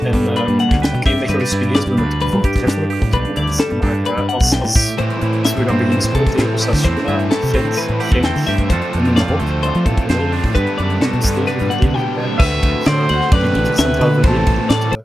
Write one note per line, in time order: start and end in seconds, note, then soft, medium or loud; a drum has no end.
0.00 1.04 G2 medium
0.00 0.13 B2 medium
0.00 0.36 D4 medium
0.00 1.03 F#4 medium
0.00 0.36 A4 medium
0.00 0.82 B4 medium
0.00 closed hi-hat soft
0.13 0.33 G2 medium
0.13 1.75 G3 medium
0.13 kick medium
0.13 open hi-hat medium
0.25 closed hi-hat soft
0.36 1.28 D4 soft
0.36 0.59 B4 medium
0.36 closed hi-hat medium
0.48 0.58 G2 medium
0.48 closed hi-hat soft
0.58 1.05 D3 medium
0.58 0.83 F#5 medium
0.58 closed hi-hat medium
0.71 0.91 D2 medium
0.71 kick medium
0.71 snare soft
0.71 closed hi-hat soft
0.82 1.05 B4 medium
0.82 1.06 G5 medium
0.82 snare loud
0.82 closed hi-hat medium
0.94 1.04 B2 medium
0.94 closed hi-hat soft
1.05 2.19 G2 medium
1.05 1.16 G2 medium
1.05 2.44 G4 medium
1.05 1.29 E5 medium
1.05 kick medium
1.05 open hi-hat medium
1.18 snare soft
1.18 closed hi-hat soft
1.28 1.39 G2 medium
1.28 1.40 C4 medium
1.28 1.75 B4 medium
1.28 closed hi-hat medium
1.40 1.97 D4 medium
1.40 closed hi-hat soft
1.52 1.82 G2 medium
1.52 3.17 E4 medium
1.52 closed hi-hat medium
1.63 closed hi-hat soft
1.74 3.58 G3 medium
1.74 1.98 D5 medium
1.74 snare loud
1.74 closed hi-hat medium
1.86 1.97 G2 medium
1.86 closed hi-hat soft
1.97 2.28 D2 medium
1.97 2.66 D4 medium
1.97 2.20 B4 medium
1.97 closed hi-hat medium
2.20 2.88 G2 medium
2.20 2.45 B4 medium
2.20 closed hi-hat medium
2.32 2.43 G3 medium
2.32 closed hi-hat soft
2.44 2.54 G2 medium
2.44 2.91 G4 medium
2.44 2.90 G4 medium
2.44 kick medium
2.44 closed hi-hat medium
2.56 kick medium
2.56 snare soft
2.56 closed hi-hat soft
2.66 2.97 G2 loud
2.66 2.88 D4 medium
2.66 snare loud
2.66 closed hi-hat medium
2.89 4.04 G2 medium
2.89 4.75 G4 medium
2.89 open hi-hat medium
3.02 3.12 A2 medium
3.02 kick medium
3.13 3.24 B1 medium
3.13 3.82 D4 medium
3.13 3.37 B4 medium
3.13 kick medium
3.13 closed hi-hat medium
3.25 closed hi-hat soft
3.36 3.57 D2 medium
3.36 5.22 E4 medium
3.36 3.60 D5 medium
3.36 closed hi-hat medium
3.47 snare soft
3.47 closed hi-hat soft
3.58 5.45 G3 medium
3.58 4.06 A4 medium
3.58 snare loud
3.58 closed hi-hat medium
3.70 3.82 G2 medium
3.70 closed hi-hat soft
3.82 4.03 G2 loud
3.82 4.73 D4 medium
3.82 kick medium
3.82 open hi-hat medium
3.94 closed hi-hat soft
4.05 4.51 G2 medium
4.05 4.28 B4 medium
4.05 closed hi-hat medium
4.18 4.28 G2 medium
4.18 closed hi-hat soft
4.29 4.52 F#5 medium
4.29 closed hi-hat medium
4.40 4.61 B1 medium
4.40 kick medium
4.40 closed hi-hat soft
4.51 4.75 G2 medium
4.51 4.75 G5 medium
4.51 snare loud
4.51 closed hi-hat medium
4.64 4.75 A2 medium
4.64 closed hi-hat soft
4.75 6.58 A2 medium
4.75 4.86 A2 medium
4.75 6.15 G4 medium
4.75 4.99 E5 medium
4.75 kick loud
4.75 open hi-hat medium
4.87 closed hi-hat soft
4.98 6.37 A2 medium
4.98 5.09 A2 medium
4.98 5.44 E3 medium
4.98 5.23 A3 medium
4.98 5.68 C4 medium
4.98 5.22 C4 loud
4.98 5.20 E4 medium
4.98 5.45 C5 medium
4.98 closed hi-hat medium
5.10 closed hi-hat soft
5.21 5.52 A2 medium
5.21 5.45 A3 soft
5.21 5.46 C4 soft
5.21 5.47 E4 medium
5.21 6.58 E4 medium
5.21 closed hi-hat medium
5.33 closed hi-hat soft
5.44 6.38 E3 medium
5.44 6.66 A3 medium
5.44 5.70 A3 medium
5.44 5.69 C4 medium
5.44 5.68 E4 medium
5.44 5.68 E5 medium
5.44 snare loud
5.44 closed hi-hat medium
5.57 5.67 A2 medium
5.57 closed hi-hat soft
5.68 5.99 G2 medium
5.68 6.38 A3 medium
5.68 6.39 C4 medium
5.68 6.39 C4 soft
5.68 6.39 E4 medium
5.68 5.91 C5 medium
5.68 closed hi-hat medium
5.91 6.58 E3 medium
5.91 6.15 C5 medium
5.91 closed hi-hat medium
6.03 6.14 A2 medium
6.03 closed hi-hat soft
6.15 6.25 C3 medium
6.15 6.61 A4 medium
6.15 6.62 A4 soft
6.15 kick medium
6.15 closed hi-hat medium
6.27 kick medium
6.27 snare soft
6.27 closed hi-hat soft
6.37 6.82 A2 medium
6.37 6.68 A2 loud
6.37 6.84 E3 medium
6.37 6.63 A3 medium
6.37 6.61 C4 medium
6.37 6.85 C4 medium
6.37 6.59 E4 medium
6.37 snare loud
6.37 closed hi-hat medium
6.60 8.44 A2 medium
6.60 6.85 A3 medium
6.60 6.85 C4 medium
6.60 6.85 E4 medium
6.60 7.99 G4 medium
6.60 open hi-hat medium
6.73 6.83 D3 medium
6.73 kick medium
6.83 6.95 E2 loud
6.83 7.30 A2 medium
6.83 7.29 E3 medium
6.83 7.09 A3 medium
6.83 7.54 C4 medium
6.83 7.08 C4 medium
6.83 7.06 E4 medium
6.83 7.07 C5 medium
6.83 kick medium
6.83 closed hi-hat medium
6.97 snare soft
6.97 closed hi-hat soft
7.07 7.28 G2 loud
7.07 7.31 A3 soft
7.07 7.31 C4 medium
7.07 7.31 E4 medium
7.07 8.44 E4 soft
7.07 7.31 E5 medium
7.07 closed hi-hat medium
7.19 closed hi-hat soft
7.30 7.76 E3 medium
7.30 7.56 A3 medium
7.30 8.44 A3 medium
7.30 7.54 C4 medium
7.30 7.52 E4 medium
7.30 7.77 A4 medium
7.30 snare loud
7.30 closed hi-hat medium
7.42 7.54 C3 medium
7.42 closed hi-hat soft
7.53 7.74 A2 medium
7.53 8.23 A3 medium
7.53 8.23 C4 medium
7.53 8.24 E4 medium
7.53 kick medium
7.53 open hi-hat medium
7.65 closed hi-hat soft
7.76 8.44 E3 medium
7.76 8.00 B4 medium
7.76 closed hi-hat medium
7.88 7.99 A2 medium
7.88 closed hi-hat soft
8.00 8.12 G4 medium
8.00 8.24 F#5 medium
8.00 closed hi-hat medium
8.11 8.32 E2 medium
8.11 8.46 A4 soft
8.11 kick medium
8.11 closed hi-hat soft
8.23 8.68 A2 medium
8.23 8.68 E3 medium
8.23 8.48 A3 medium
8.23 8.70 C4 medium
8.23 8.46 C4 medium
8.23 8.45 E4 medium
8.23 8.46 G5 medium
8.23 snare loud
8.23 closed hi-hat medium
8.36 8.45 D3 medium
8.36 closed hi-hat soft
8.46 8.72 G2 medium
8.46 8.67 A2 medium
8.46 8.69 A3 soft
8.46 8.69 C4 medium
8.46 8.68 E4 medium
8.46 8.70 G4 medium
8.46 8.70 E5 medium
8.46 open hi-hat medium
8.58 kick medium
8.58 closed hi-hat soft
8.69 8.80 F2 medium
8.69 9.15 F3 medium
8.69 9.86 F3 medium
8.69 8.94 A3 loud
8.69 9.38 A3 medium
8.69 8.93 C4 loud
8.69 8.93 D4 medium
8.69 8.91 F4 medium
8.69 9.16 F4 medium
8.69 10.09 A4 medium
8.69 9.16 C5 medium
8.69 kick medium
8.69 closed hi-hat medium
8.82 closed hi-hat soft
8.92 9.24 F2 medium
8.92 9.16 A3 soft
8.92 9.17 C4 medium
8.92 9.63 D4 medium
8.92 9.18 F4 medium
8.92 closed hi-hat medium
9.05 closed hi-hat soft
9.16 9.62 F3 medium
9.16 9.41 A3 medium
9.16 9.40 C4 medium
9.16 10.53 F4 medium
9.16 9.38 F4 medium
9.16 9.40 D5 medium
9.16 snare medium
9.16 closed hi-hat medium
9.28 9.38 F2 medium
9.28 closed hi-hat soft
9.39 9.70 D2 medium
9.39 10.52 A3 medium
9.39 10.09 A3 medium
9.39 10.10 C4 medium
9.39 10.11 F4 medium
9.39 9.62 C5 medium
9.39 closed hi-hat medium
9.63 10.32 D4 medium
9.63 9.86 C5 medium
9.63 closed hi-hat medium
9.75 9.85 F3 medium
9.75 closed hi-hat soft
9.85 9.96 A2 medium
9.85 10.53 F3 medium
9.85 10.32 A4 medium
9.85 kick medium
9.85 closed hi-hat medium
9.97 kick medium
9.97 closed hi-hat soft
10.09 10.39 F2 loud
10.09 10.54 F3 medium
10.09 10.34 A3 medium
10.09 10.32 C4 medium
10.09 10.31 F4 loud
10.09 10.53 C5 medium
10.09 snare loud
10.09 closed hi-hat medium
10.32 10.55 A3 medium
10.32 10.54 C4 medium
10.32 10.78 D4 medium
10.32 10.54 F4 medium
10.32 open hi-hat medium
10.44 10.54 A2 medium
10.44 kick medium
10.55 11.94 G2 medium
10.55 10.65 G2 loud
10.55 11.02 G2 medium
10.55 11.00 D3 medium
10.55 10.80 G3 medium
10.55 10.79 B3 medium
10.55 10.78 D4 medium
10.55 10.78 B4 medium
10.55 12.37 B4 medium
10.55 kick medium
10.55 closed hi-hat medium
10.67 closed hi-hat soft
10.78 10.99 F#2 medium
10.78 11.01 G3 soft
10.78 11.02 B3 medium
10.78 11.47 D4 soft
10.78 11.03 D4 medium
10.78 11.01 D5 medium
10.78 closed hi-hat medium
10.90 closed hi-hat soft
11.01 11.48 D3 medium
11.01 11.26 G3 medium
11.01 11.25 B3 medium
11.01 11.23 D4 medium
11.01 12.38 F#4 medium
11.01 11.47 A4 medium
11.01 snare loud
11.01 closed hi-hat medium
11.13 11.24 B2 medium
11.13 closed hi-hat soft
11.24 11.44 G2 loud
11.24 12.40 G3 medium
11.24 11.93 G3 medium
11.24 11.94 B3 medium
11.24 11.95 D4 medium
11.24 kick medium
11.24 open hi-hat medium
11.36 closed hi-hat soft
11.47 12.38 D4 medium
11.47 11.71 B4 medium
11.47 closed hi-hat medium
11.59 11.70 G2 medium
11.59 closed hi-hat soft
11.70 14.24 D3 medium
11.70 11.94 F#5 medium
11.70 closed hi-hat soft
11.82 11.92 D2 medium
11.82 kick medium
11.82 closed hi-hat soft
11.93 12.38 G2 medium
11.93 12.17 B2 medium
11.93 12.39 D3 medium
11.93 12.18 G3 medium
11.93 12.17 B3 medium
11.93 12.16 D4 medium
11.93 12.17 G5 medium
12.17 12.41 C3 medium
12.17 12.40 G3 medium
12.17 12.39 B3 medium
12.17 12.39 D4 medium
12.17 12.40 E5 medium
12.39 12.60 D2 loud
12.39 14.23 D3 medium
12.39 14.24 A3 medium
12.39 14.24 C4 medium
12.39 14.24 F#4 loud
12.39 12.86 B4 medium
12.39 12.89 E5 loud
12.39 kick loud
12.39 crash loud
12.63 12.73 D2 medium
12.63 kick medium
12.63 ride medium
12.86 13.06 D3 medium
12.86 13.36 C5 loud
12.86 13.09 D5 medium
12.86 snare loud
12.86 ride loud
13.09 13.20 D2 loud
13.09 13.32 F#5 medium
13.09 ride medium
13.21 snare soft
13.32 13.52 F#2 medium
13.32 13.79 B4 loud
13.32 13.78 D5 medium
13.32 kick loud
13.32 ride loud
13.55 13.65 A1 loud
13.55 ride medium
13.78 13.98 D2 medium
13.78 14.22 B4 medium
13.78 14.01 E5 medium
13.78 snare loud
13.78 ride loud
14.01 14.21 D3 loud
14.01 14.24 B4 medium
14.01 ride medium
14.23 14.44 A1 loud
14.23 14.95 A2 loud
14.23 14.95 E3 loud
14.23 14.95 A3 loud
14.23 14.95 C4 loud
14.23 14.95 E4 loud
14.23 14.68 A4 medium
14.23 14.70 C5 medium
14.23 kick loud
14.23 ride loud
14.47 14.57 A1 loud
14.47 kick medium
14.47 ride medium
14.69 14.90 A2 loud
14.69 14.95 A4 loud
14.69 14.93 D5 medium
14.69 snare loud
14.69 ride loud
14.92 14.95 C5 medium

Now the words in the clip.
En ehm, oké, Mechelen Spileers doen het voortreffelijk op dit moment. Maar eh, als, als, als we gaan beginnen spelen tegen Osasuna, Gent, Genk en noem maar op, ja, dan heb je wel een, een stevige verdediger bij nodig. Dus eh, die linker centrale verdediger die moet